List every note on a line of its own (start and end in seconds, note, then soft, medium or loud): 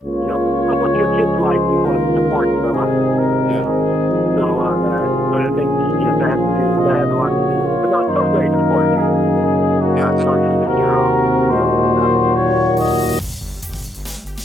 0.03 2.75 C#2 soft
0.03 0.97 C#3 soft
0.03 0.96 A#3 soft
0.03 0.96 F4 soft
0.03 1.37 C#5 medium
0.94 1.87 F3 soft
0.94 1.87 G#3 soft
0.94 1.40 G#4 soft
1.40 1.87 G#4 soft
1.40 1.86 C5 soft
1.84 2.32 D#3 soft
1.84 2.73 A#3 soft
1.84 2.73 F4 soft
1.84 2.72 A#4 medium
2.30 2.75 C#3 soft
2.72 5.45 G#1 soft
2.72 3.65 C3 soft
2.72 3.63 C4 soft
2.72 4.57 D#4 soft
2.72 3.17 G#4 soft
3.19 3.65 A#4 soft
3.64 4.12 D#3 soft
3.64 4.54 C4 soft
3.64 4.53 G#4 medium
4.10 4.55 F3 soft
4.55 5.02 F3 soft
4.55 5.47 C4 soft
4.55 5.46 F4 soft
4.55 6.17 G#4 soft
5.00 5.47 C3 soft
5.45 7.77 A#1 soft
5.45 5.91 C#3 soft
5.45 6.94 C#4 soft
5.45 6.75 G#4 medium
5.89 6.33 D#3 soft
6.33 6.79 F3 soft
6.33 6.93 F4 soft
6.77 7.22 C3 soft
6.77 7.22 D#5 medium
7.21 7.81 C#3 soft
7.21 9.77 A#3 soft
7.21 7.67 F#4 soft
7.21 8.08 C#5 soft
7.65 8.09 F4 soft
8.08 10.63 F#2 soft
8.08 8.92 D#3 soft
8.08 8.96 D#4 soft
8.08 8.39 C5 medium
8.52 8.95 A#4 medium
8.96 9.38 D#3 soft
8.96 9.81 D#4 soft
8.96 9.82 G#4 medium
9.40 10.64 C#3 soft
9.81 10.23 A#3 soft
9.81 10.69 D#4 soft
9.81 10.67 F#4 medium
10.24 10.66 A#3 soft
10.66 13.19 D#2 soft
10.66 11.52 C3 soft
10.66 11.53 C4 soft
10.66 13.08 F#4 soft
10.66 11.51 A#4 medium
11.50 13.19 A#2 medium
11.50 11.95 G#3 soft
11.50 12.36 C5 medium
11.94 13.19 F#3 soft
12.36 12.80 C#5 medium
12.80 13.19 D#5 medium